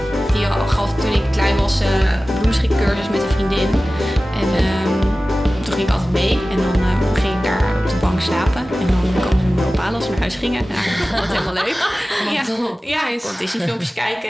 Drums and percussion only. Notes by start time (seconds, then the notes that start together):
0.13 closed hi-hat
0.29 kick, cross-stick, closed hi-hat
0.56 open hi-hat
0.72 kick, closed hi-hat
0.99 closed hi-hat
1.14 kick, cross-stick, closed hi-hat
1.41 closed hi-hat
1.59 kick, closed hi-hat
1.86 closed hi-hat
2.01 kick, cross-stick, closed hi-hat
2.27 closed hi-hat
2.44 kick, closed hi-hat
2.71 closed hi-hat
2.87 kick, snare, closed hi-hat
3.14 closed hi-hat
3.31 kick, closed hi-hat
3.57 closed hi-hat
3.73 kick, snare, closed hi-hat
3.99 closed hi-hat
4.16 kick, closed hi-hat
4.43 closed hi-hat
4.58 kick, snare, closed hi-hat
4.85 closed hi-hat
5.03 kick, closed hi-hat
5.29 closed hi-hat
5.45 kick, snare, closed hi-hat
5.72 closed hi-hat
5.89 kick, closed hi-hat
6.16 closed hi-hat
6.31 kick, snare, closed hi-hat
6.58 closed hi-hat
6.75 kick, closed hi-hat
7.01 closed hi-hat
7.17 kick, snare, closed hi-hat
7.44 closed hi-hat
7.60 kick, closed hi-hat
7.87 closed hi-hat
8.03 kick, snare, closed hi-hat
8.29 closed hi-hat
8.46 kick, closed hi-hat
8.73 closed hi-hat
8.89 kick, snare
9.03 snare
9.18 snare
9.32 kick
9.58 closed hi-hat
9.74 kick, snare
10.01 closed hi-hat
10.18 kick
10.44 closed hi-hat
10.60 kick, snare
10.87 closed hi-hat
11.03 kick
11.30 closed hi-hat
11.46 kick, snare
11.72 closed hi-hat
11.89 kick, snare
12.16 snare
12.24 snare
12.32 kick, snare
12.59 snare
12.66 snare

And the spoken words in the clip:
Die gaf toen ik klein was eh bloemschikcursus met een vriendin. En ehm, toen ging ik altijd mee. En dan ehm, ging ik daar op de bank slapen. En dan kwamen ze me weer ophalen als we naar huis gingen. Nou, ik vond dat helemaal leuk. ja, ja, ik kon Disney filmpjes kijken.